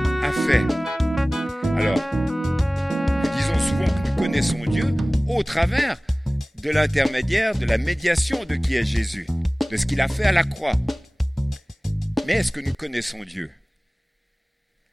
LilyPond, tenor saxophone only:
\new Staff \with { instrumentName = "Tenor saxophone" } { \time 4/4 \key cis \dorian \tempo 4 = 94 fis'4 e'8. cis'16 b8 e'8 cis'8 b8 | cis'2.~ cis'8 r8 | r1 | r1 |
r1 | }